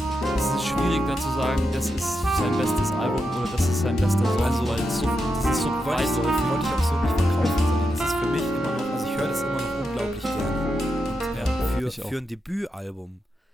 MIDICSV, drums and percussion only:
0, 0, Header, 1, 2, 480
1, 0, Start_track
1, 0, Tempo, 401070
1, 919, Time_signature, 3, 2, 24, 8
1, 14132, End_track
2, 0, Start_track
2, 0, Title_t, "Drums"
2, 116, Note_on_c, 9, 38, 29
2, 236, Note_off_c, 9, 38, 0
2, 267, Note_on_c, 9, 51, 45
2, 289, Note_on_c, 9, 38, 47
2, 387, Note_off_c, 9, 51, 0
2, 408, Note_off_c, 9, 38, 0
2, 453, Note_on_c, 9, 51, 61
2, 572, Note_off_c, 9, 51, 0
2, 932, Note_on_c, 9, 51, 64
2, 1052, Note_off_c, 9, 51, 0
2, 1397, Note_on_c, 9, 44, 54
2, 1397, Note_on_c, 9, 51, 76
2, 1517, Note_off_c, 9, 44, 0
2, 1517, Note_off_c, 9, 51, 0
2, 1703, Note_on_c, 9, 51, 48
2, 1823, Note_off_c, 9, 51, 0
2, 1885, Note_on_c, 9, 51, 58
2, 2005, Note_off_c, 9, 51, 0
2, 2046, Note_on_c, 9, 38, 28
2, 2165, Note_off_c, 9, 38, 0
2, 2212, Note_on_c, 9, 38, 46
2, 2331, Note_off_c, 9, 38, 0
2, 2368, Note_on_c, 9, 51, 61
2, 2488, Note_off_c, 9, 51, 0
2, 2670, Note_on_c, 9, 36, 69
2, 2790, Note_off_c, 9, 36, 0
2, 2846, Note_on_c, 9, 44, 51
2, 2846, Note_on_c, 9, 51, 67
2, 2966, Note_off_c, 9, 44, 0
2, 2966, Note_off_c, 9, 51, 0
2, 3009, Note_on_c, 9, 38, 27
2, 3129, Note_off_c, 9, 38, 0
2, 3150, Note_on_c, 9, 51, 48
2, 3163, Note_on_c, 9, 38, 43
2, 3270, Note_off_c, 9, 51, 0
2, 3283, Note_off_c, 9, 38, 0
2, 3325, Note_on_c, 9, 51, 60
2, 3445, Note_off_c, 9, 51, 0
2, 3801, Note_on_c, 9, 51, 56
2, 3921, Note_off_c, 9, 51, 0
2, 3962, Note_on_c, 9, 38, 29
2, 4082, Note_off_c, 9, 38, 0
2, 4122, Note_on_c, 9, 38, 47
2, 4241, Note_off_c, 9, 38, 0
2, 4279, Note_on_c, 9, 44, 51
2, 4279, Note_on_c, 9, 51, 69
2, 4399, Note_off_c, 9, 44, 0
2, 4399, Note_off_c, 9, 51, 0
2, 4761, Note_on_c, 9, 51, 60
2, 4880, Note_off_c, 9, 51, 0
2, 5070, Note_on_c, 9, 38, 42
2, 5190, Note_off_c, 9, 38, 0
2, 5246, Note_on_c, 9, 51, 62
2, 5365, Note_off_c, 9, 51, 0
2, 5396, Note_on_c, 9, 38, 29
2, 5516, Note_off_c, 9, 38, 0
2, 5560, Note_on_c, 9, 38, 47
2, 5679, Note_off_c, 9, 38, 0
2, 5715, Note_on_c, 9, 44, 57
2, 5715, Note_on_c, 9, 51, 78
2, 5835, Note_off_c, 9, 44, 0
2, 5835, Note_off_c, 9, 51, 0
2, 6024, Note_on_c, 9, 36, 66
2, 6026, Note_on_c, 9, 51, 49
2, 6144, Note_off_c, 9, 36, 0
2, 6146, Note_off_c, 9, 51, 0
2, 6204, Note_on_c, 9, 38, 40
2, 6204, Note_on_c, 9, 51, 63
2, 6324, Note_off_c, 9, 38, 0
2, 6324, Note_off_c, 9, 51, 0
2, 6504, Note_on_c, 9, 36, 61
2, 6623, Note_off_c, 9, 36, 0
2, 6681, Note_on_c, 9, 51, 60
2, 6800, Note_off_c, 9, 51, 0
2, 7156, Note_on_c, 9, 44, 56
2, 7156, Note_on_c, 9, 51, 69
2, 7275, Note_off_c, 9, 44, 0
2, 7275, Note_off_c, 9, 51, 0
2, 7462, Note_on_c, 9, 51, 47
2, 7582, Note_off_c, 9, 51, 0
2, 7632, Note_on_c, 9, 51, 65
2, 7752, Note_off_c, 9, 51, 0
2, 7944, Note_on_c, 9, 38, 51
2, 7944, Note_on_c, 9, 51, 47
2, 8064, Note_off_c, 9, 38, 0
2, 8064, Note_off_c, 9, 51, 0
2, 8112, Note_on_c, 9, 38, 36
2, 8112, Note_on_c, 9, 51, 60
2, 8231, Note_off_c, 9, 38, 0
2, 8231, Note_off_c, 9, 51, 0
2, 8417, Note_on_c, 9, 36, 63
2, 8537, Note_off_c, 9, 36, 0
2, 8595, Note_on_c, 9, 44, 54
2, 8595, Note_on_c, 9, 51, 74
2, 8715, Note_off_c, 9, 44, 0
2, 8715, Note_off_c, 9, 51, 0
2, 8905, Note_on_c, 9, 38, 57
2, 9025, Note_off_c, 9, 38, 0
2, 9069, Note_on_c, 9, 44, 65
2, 9069, Note_on_c, 9, 51, 77
2, 9189, Note_off_c, 9, 44, 0
2, 9189, Note_off_c, 9, 51, 0
2, 9546, Note_on_c, 9, 51, 52
2, 9665, Note_off_c, 9, 51, 0
2, 9856, Note_on_c, 9, 51, 41
2, 9976, Note_off_c, 9, 51, 0
2, 10032, Note_on_c, 9, 44, 45
2, 10032, Note_on_c, 9, 51, 61
2, 10151, Note_off_c, 9, 44, 0
2, 10151, Note_off_c, 9, 51, 0
2, 10343, Note_on_c, 9, 51, 42
2, 10463, Note_off_c, 9, 51, 0
2, 10516, Note_on_c, 9, 51, 51
2, 10635, Note_off_c, 9, 51, 0
2, 10993, Note_on_c, 9, 51, 50
2, 11113, Note_off_c, 9, 51, 0
2, 11474, Note_on_c, 9, 44, 53
2, 11474, Note_on_c, 9, 51, 64
2, 11593, Note_off_c, 9, 44, 0
2, 11593, Note_off_c, 9, 51, 0
2, 11784, Note_on_c, 9, 51, 39
2, 11904, Note_off_c, 9, 51, 0
2, 11954, Note_on_c, 9, 51, 55
2, 12074, Note_off_c, 9, 51, 0
2, 12261, Note_on_c, 9, 38, 55
2, 12381, Note_off_c, 9, 38, 0
2, 12441, Note_on_c, 9, 51, 47
2, 12561, Note_off_c, 9, 51, 0
2, 12919, Note_on_c, 9, 44, 59
2, 12919, Note_on_c, 9, 51, 63
2, 13038, Note_off_c, 9, 44, 0
2, 13038, Note_off_c, 9, 51, 0
2, 13229, Note_on_c, 9, 51, 43
2, 13349, Note_off_c, 9, 51, 0
2, 13405, Note_on_c, 9, 51, 52
2, 13525, Note_off_c, 9, 51, 0
2, 13705, Note_on_c, 9, 36, 81
2, 13714, Note_on_c, 9, 51, 76
2, 13825, Note_off_c, 9, 36, 0
2, 13833, Note_off_c, 9, 51, 0
2, 14132, End_track
0, 0, End_of_file